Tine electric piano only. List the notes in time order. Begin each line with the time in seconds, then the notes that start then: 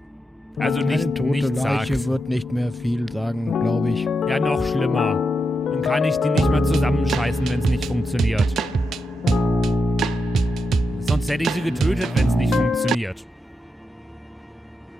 0.57 D3 A#3
0.62 C4 A4
3.47 E3 A3
3.52 C#4 F#4
4.07 C#5
4.22 A4
4.43 F#4
4.79 E4
4.91 D#3 B3
4.96 C#4 A4
5.66 B4
5.86 D#5
6.01 C#5
6.22 A4
6.35 F3 C4
6.40 C#4 G#4
9.24 F3 A#3
9.29 C#4 G#4
9.36 D4
12.17 A3 C4 D4
12.52 C5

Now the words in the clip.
Also nicht, Eine tote nicht Leiche sag's. wird nicht mehr viel sagen, glaube ich. Ja, noch schlimmer. Dann kann ich die nicht mal zusammenscheißen, wenn es nicht funktioniert. Sonst hätte ich sie getötet, Ja. wenn es nicht funktioniert.